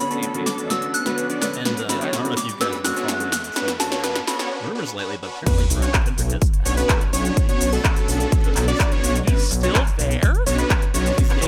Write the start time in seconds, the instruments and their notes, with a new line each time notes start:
Already playing: riser
0.00 grand piano D3 B3 C#4 F#4, synth bell B5
0.11 supersaw synth B3 C#4 D4 F#4 A4, analog synth lead A4, closed hi-hat, shaker
0.23 closed hi-hat, shaker
0.34 grand piano D3 B3 C#4 F#4, closed hi-hat
0.46 synth bell D6, snare, open hi-hat, shaker
0.58 closed hi-hat, shaker
0.70 grand piano D3 B3 C#4 F#4, synth bell E6, snare, closed hi-hat, shaker
0.82 closed hi-hat
0.94 synth bell F#6, open hi-hat, shaker
1.05 grand piano D3 B3 C#4 F#4, supersaw synth B3 C#4 D4 F#4 B4, analog synth lead B4, snare, closed hi-hat, shaker
1.18 closed hi-hat, shaker
1.30 supersaw synth B3 C#4 D4 F#4 D5, analog synth lead D5, closed hi-hat, shaker
1.41 grand piano D3 B3 C#4 B4, synth bell F#6, snare, open hi-hat, shaker
1.53 closed hi-hat, shaker
1.65 supersaw synth B3 C#4 D4 F#4 B4, analog synth lead B4, snare, closed hi-hat, shaker
1.77 closed hi-hat, shaker
1.88 grand piano D3 B3 C#4 F#4, synth bell B5, snare, open hi-hat, shaker
2.01 supersaw synth B3 C#4 D4 F#4 C#5, analog synth lead C#5, closed hi-hat, shaker
2.13 snare, closed hi-hat, shaker
2.24 grand piano D3 B3 C#4 F#4, closed hi-hat
2.37 synth bell D6, snare, open hi-hat, shaker
2.49 closed hi-hat, shaker
2.61 supersaw synth B3 C#4 D4 F#4 B4, analog synth lead B4, synth bell E6, snare, closed hi-hat, shaker
2.73 closed hi-hat
2.84 grand piano D3 B3 C#4 F#4, synth bell F#6, snare, open hi-hat, shaker
2.96 supersaw synth B3 C#4 D4 F#4 C#5, analog synth lead C#5, closed hi-hat, shaker
3.08 snare, closed hi-hat, shaker
3.19 grand piano D3 B3 C#4 F#4, closed hi-hat, shaker
3.32 synth bell F#6, snare, open hi-hat, shaker
3.44 closed hi-hat, shaker
3.56 supersaw synth B3 C#4 D4 F#4 B4, analog synth lead B4, snare, closed hi-hat, shaker
3.68 snare, closed hi-hat, shaker
3.79 grand piano D3 B3 C#4 F#4, synth bell A5, snare, open hi-hat, shaker
3.92 supersaw synth B3 C#4 D4 F#4 C#5, analog synth lead C#5, snare, closed hi-hat, shaker
4.03 supersaw synth B3 C#4 D4 F#4 B4, analog synth lead B4, snare, closed hi-hat, shaker
4.16 snare, closed hi-hat
4.27 grand piano D3 B3 C#4 F#4, synth bell B5, snare, open hi-hat, shaker
4.39 supersaw synth B3 C#4 D4 F#4 C#5, analog synth lead C#5, snare, closed hi-hat, shaker
4.51 supersaw synth B3 C#4 D4 F#4 B4
4.75 supersaw synth B3 C#4 D4 F#4 B4
4.99 supersaw synth B3 C#4 D4 F#4 B4
5.23 supersaw synth B3 C#4 D4 F#4 B4
5.46 supersaw synth B3 C#4 D4 F#4 B4, analog synth lead B4, kick, closed hi-hat, crash, sub drop, shaker
5.58 closed hi-hat
5.70 detuned saw bass B1, open hi-hat, shaker
5.82 supersaw synth B3 C#4 D4 F#4 C#5, analog synth lead C#5, closed hi-hat, shaker
5.94 kick, clap, closed hi-hat, shaker
6.06 closed hi-hat, shaker
6.18 detuned saw bass B1, open hi-hat, shaker
6.30 closed hi-hat, shaker
6.42 kick, closed hi-hat, shaker
6.54 closed hi-hat
6.65 detuned saw bass B1, supersaw synth B3 C#4 D4 F#4 C#5, analog synth lead C#5, open hi-hat, shaker
6.77 supersaw synth B3 C#4 D4 F#4 B4, analog synth lead B4, closed hi-hat, shaker
6.89 kick, clap, closed hi-hat, shaker
7.01 closed hi-hat
7.13 detuned saw bass B1, supersaw synth B3 C#4 D4 F#4 C#5, analog synth lead C#5, open hi-hat, shaker
7.25 closed hi-hat, shaker
7.37 kick, closed hi-hat, shaker
7.49 supersaw synth B3 C#4 D4 F#4 C#5, analog synth lead C#5, closed hi-hat
7.61 detuned saw bass B1, open hi-hat, shaker
7.73 supersaw synth B3 C#4 D4 F#4 A4, analog synth lead A4, closed hi-hat, shaker
7.84 kick, clap, closed hi-hat, shaker
7.96 closed hi-hat, shaker
8.08 detuned saw bass B1, open hi-hat, shaker
8.20 closed hi-hat, shaker
8.32 kick, closed hi-hat, shaker
8.44 closed hi-hat
8.56 detuned saw bass B1, clap, open hi-hat, shaker
8.68 supersaw synth B3 C#4 D4 F#4 D5, analog synth lead D5, closed hi-hat, shaker
8.80 kick, clap, closed hi-hat, shaker
8.92 supersaw synth B3 C#4 D4 F#4 C#5, analog synth lead C#5, closed hi-hat
9.03 detuned saw bass B1, open hi-hat, shaker
9.16 closed hi-hat, shaker
9.27 supersaw synth B3 C#4 D4 F#4 B4, analog synth lead B4, kick, closed hi-hat, shaker
9.39 closed hi-hat
9.51 detuned saw bass B1, open hi-hat, shaker
9.63 supersaw synth B3 C#4 D4 F#4 C#5, analog synth lead C#5, closed hi-hat, shaker
9.75 kick, clap, closed hi-hat, shaker
9.87 closed hi-hat, shaker
9.99 detuned saw bass B1, open hi-hat, shaker
10.11 closed hi-hat, shaker
10.23 kick, closed hi-hat, shaker
10.35 closed hi-hat
10.46 detuned saw bass B1, supersaw synth B3 C#4 D4 F#4 C#5, analog synth lead C#5, open hi-hat, shaker
10.58 supersaw synth B3 C#4 D4 F#4 B4, analog synth lead B4, closed hi-hat, shaker
10.70 kick, clap, closed hi-hat, shaker
10.82 closed hi-hat
10.94 detuned saw bass B1, supersaw synth B3 C#4 D4 F#4 C#5, analog synth lead C#5, open hi-hat, shaker
11.06 closed hi-hat, shaker
11.18 kick, closed hi-hat, shaker
11.30 supersaw synth B3 C#4 D4 F#4 C#5, analog synth lead C#5, clap, closed hi-hat
11.42 detuned saw bass B1, open hi-hat, shaker